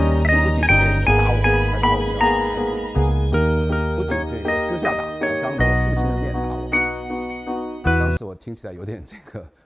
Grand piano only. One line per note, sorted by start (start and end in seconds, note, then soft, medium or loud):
0.00 0.20 G3 medium
0.00 0.21 C#4 medium
0.00 0.21 D#4 medium
0.32 0.58 G3 medium
0.32 0.58 C#4 medium
0.32 0.58 D#4 medium
0.70 0.96 G3 medium
0.70 0.96 C#4 medium
0.70 0.96 D#4 medium
1.07 1.33 A#3 medium
1.07 1.33 B3 medium
1.07 1.34 G#4 medium
1.44 1.71 A#3 medium
1.44 1.71 B3 medium
1.44 1.71 G#4 medium
1.82 2.08 A#3 medium
1.82 2.09 B3 medium
1.82 2.09 G#4 medium
2.20 2.46 A#3 medium
2.20 2.46 B3 medium
2.20 2.47 G#4 loud
2.57 2.84 A#3 medium
2.57 2.84 B3 medium
2.57 2.84 G#4 medium
2.95 3.21 A#3 medium
2.95 3.22 B3 medium
2.95 3.22 G#4 medium
3.32 3.59 A#3 medium
3.32 3.59 D#4 medium
3.32 3.59 G4 medium
3.69 3.96 A#3 medium
3.69 3.97 D#4 medium
3.69 3.97 G4 medium
4.08 4.35 A#3 medium
4.08 4.35 D#4 soft
4.08 4.35 G4 medium
4.45 4.72 A#3 medium
4.45 4.72 D#4 medium
4.45 4.72 G4 medium
4.82 5.09 A#3 medium
4.82 5.09 D#4 soft
4.82 5.10 G4 medium
5.21 5.48 A#3 medium
5.21 5.48 D#4 medium
5.21 5.48 G4 medium
5.58 5.85 B3 medium
5.58 5.85 D#4 medium
5.58 5.85 F#4 medium
5.96 6.23 B3 medium
5.96 6.23 D#4 medium
5.96 6.23 F#4 medium
6.34 6.61 B3 medium
6.34 6.61 D#4 soft
6.34 6.61 F#4 medium
6.72 6.98 B3 medium
6.72 6.99 D#4 medium
6.72 6.99 F#4 medium
7.09 7.36 B3 medium
7.09 7.37 D#4 medium
7.09 7.36 F#4 medium
7.46 7.73 B3 medium
7.46 7.74 D#4 medium
7.46 7.74 F#4 medium
7.84 8.11 B3 medium
7.84 8.12 E4 medium
7.84 8.12 F#4 medium